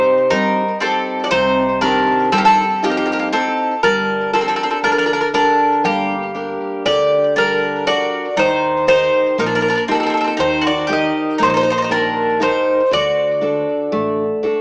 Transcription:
Already playing: C3 C4 D#4 G4 C5
0.30 G2 G3 D#4 A#4
0.80 C4 D#4 G4 A4
1.24 F#4 D5
1.31 C2 C3 D#4 C5
1.81 D#3 C4 D4 G4 A#4
2.32 G2 G3 C4 A4
2.38 A#3 G4
2.45 C4 A4
2.82 A#3 C4 D#4 G4
2.90 A#3 G4
2.97 A#3 G4
3.06 A#3 G4
3.12 A#3 G4
3.19 A#3 G4
3.33 C4 D#4 G4 A4
3.83 G1 G3 D4 A#4
4.33 C4 D4 G4 A4 A#4
4.41 C4 A4
4.48 C4 A4
4.56 C4 A4
4.63 C4 A4
4.70 C4 A4
4.83 D2 D3 D4 A#4
4.92 D4 A#4
4.98 D4 A#4
5.06 D4 A#4
5.13 D4 A#4
5.21 D4 A#4
5.34 D4 G4 A#4
5.84 G1 G3 A#3 G4
6.35 D4 G4 A#4
6.85 D2 D3 G4 D5
7.36 G3 D4 A#4
7.87 D4 F#4 A#4 D5
8.36 D#2 D#3 D#4 C5
8.87 D#4 G4 A#4 C5
9.38 A#1 A#3 D#4 A#4
9.46 D4 A#4
9.55 D4 A#4
9.61 D4 A#4
9.68 D4 A#4
9.75 D4 A#4
9.88 C4 D#4 G4 A4 A#4
9.95 C4
10.00 C4 A4
10.06 C4 A4
10.14 C4 A4
10.21 C4 A4
10.28 A4
10.37 D#2 D#3 D#4 C5
10.61 F#4
10.67 D5
10.87 D#4 G4 A#4
10.93 D#5
11.38 A#1 A#3 D#4
11.43 D#4 C5
11.50 C5
11.54 D#4 C5
11.61 D#4 C5
11.70 D#4 C5
11.78 D#4 C5
11.82 D#4 C5
11.89 D#3 D4 G4 A#4
12.40 D#4 G4 A#4 C5
12.91 D2 D3 F#4 D5
13.41 D4 F#4 A4
13.92 A1 A3
14.43 D4 F#4 A4

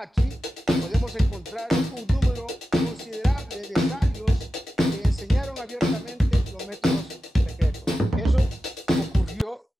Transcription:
0.18 kick, closed hi-hat
0.31 closed hi-hat
0.44 closed hi-hat
0.56 closed hi-hat
0.68 snare, clap, tambourine
0.82 closed hi-hat
0.94 kick, closed hi-hat
1.07 closed hi-hat
1.19 kick, closed hi-hat
1.33 closed hi-hat
1.46 closed hi-hat
1.58 closed hi-hat
1.71 snare, clap, tambourine
1.84 closed hi-hat
1.97 closed hi-hat
2.09 kick, closed hi-hat
2.22 kick, closed hi-hat
2.35 closed hi-hat
2.49 closed hi-hat
2.61 closed hi-hat
2.73 snare, clap, tambourine
2.86 closed hi-hat
2.99 closed hi-hat
3.13 closed hi-hat
3.24 kick, closed hi-hat
3.38 closed hi-hat
3.51 closed hi-hat
3.63 closed hi-hat
3.76 snare, clap, tambourine
3.89 closed hi-hat
4.02 kick, closed hi-hat
4.14 closed hi-hat
4.28 kick, closed hi-hat
4.41 closed hi-hat
4.54 closed hi-hat
4.67 closed hi-hat
4.79 snare, clap, tambourine
4.92 closed hi-hat
5.05 kick, closed hi-hat
5.18 closed hi-hat
5.30 kick, closed hi-hat
5.43 closed hi-hat
5.56 closed hi-hat
5.69 closed hi-hat
5.82 snare, clap, tambourine
5.95 closed hi-hat
6.08 closed hi-hat
6.20 kick, closed hi-hat
6.33 kick, closed hi-hat
6.46 closed hi-hat
6.59 closed hi-hat
6.72 closed hi-hat
6.84 snare, clap, tambourine
6.97 closed hi-hat
7.10 closed hi-hat
7.24 closed hi-hat
7.35 kick, closed hi-hat
7.49 closed hi-hat
7.62 kick, closed hi-hat
7.74 closed hi-hat
7.87 snare, tambourine
8.00 high tom
8.13 mid tom
8.25 floor tom
8.38 kick, closed hi-hat
8.51 closed hi-hat
8.64 closed hi-hat
8.77 closed hi-hat
8.89 snare, clap, tambourine
9.02 closed hi-hat
9.15 kick, closed hi-hat
9.28 closed hi-hat

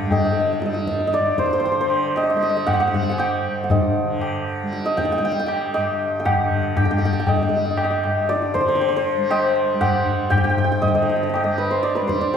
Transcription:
Already playing: G2 D3 G3 C5 D#5 G5
0.05 G3
0.11 D#5, tabla tin, tabla ge
0.19 D#5
0.25 D#5
0.32 D#5
0.40 D#5
0.47 D#5
0.53 D#5
0.60 G3 D#5, tabla te
0.66 D#5
0.73 D#5, tabla te
0.87 tabla ke
1.01 tabla te
1.07 D#5
1.13 D5, tabla te
1.19 G2
1.26 tabla te
1.38 C5, tabla ke
1.46 C5
1.51 C5, tabla te
1.60 C5
1.64 C5, tabla tin
1.72 C5
1.76 D3
1.81 C5
1.90 tabla na
2.16 D#5, tabla na
2.23 D#5
2.30 D#5
2.34 G3 D#5
2.43 D#5
2.50 D#5
2.57 D#5
2.66 F#5, tabla na, tabla ge
2.73 F#5
2.80 F#5
2.87 G3 F#5
2.93 F#5, tabla ge
3.03 F#5
3.10 F#5 G#5
3.18 G5, tabla na
3.48 G2
3.64 F#5
3.70 D#5, tabla tin, tabla ge
4.04 D3
4.21 tabla na
4.63 G3
4.73 tabla te
4.85 D#5, tabla te
4.97 G5, tabla ke
5.05 G5
5.10 G5, tabla te
5.18 G3 G5
5.23 G5, tabla tin
5.32 G5
5.40 G5
5.46 G5, tabla na
5.74 G2 D#5, tabla na
6.20 G5
6.25 F#5, tabla na, tabla ge
6.34 D3
6.51 tabla ge
6.77 G5, tabla na, tabla ge
6.85 G5
6.91 G3 G5
6.98 G5, tabla ge
7.05 G5
7.13 G5
7.20 G5
7.27 D#5, tabla tin, tabla ge
7.36 D#5
7.42 D#5
7.47 G3 D#5
7.57 D#5
7.65 D#5
7.71 D#5
7.77 D#5, tabla na
7.84 D#5
7.91 D#5
8.04 G2, tabla na
8.29 D5, tabla te
8.42 tabla te
8.54 C5, tabla ke
8.60 D3 C5
8.67 C5, tabla te
8.75 C5
8.81 C5, tabla tin
8.89 C5
8.96 C5
9.17 G3
9.31 D#5, tabla na
9.56 tabla na
9.74 G3
9.81 F#5, tabla na, tabla ge
10.06 tabla ge
10.30 G2 G5, tabla na, tabla ge
10.38 G5
10.44 G5
10.50 G5
10.57 G5, tabla ge
10.64 G5
10.72 G5
10.82 D#5, tabla tin, tabla ge
10.87 D3 D#5
10.95 D#5
11.02 D#5
11.09 D#5
11.16 D#5
11.23 D#5
11.29 D#5
11.34 D#5, tabla na
11.44 G3 D#5
11.58 B4
11.71 C5
11.83 D5, tabla te
11.95 B4, tabla te
12.01 G3
12.07 C5, tabla ke
12.21 D5, tabla te
12.34 C5

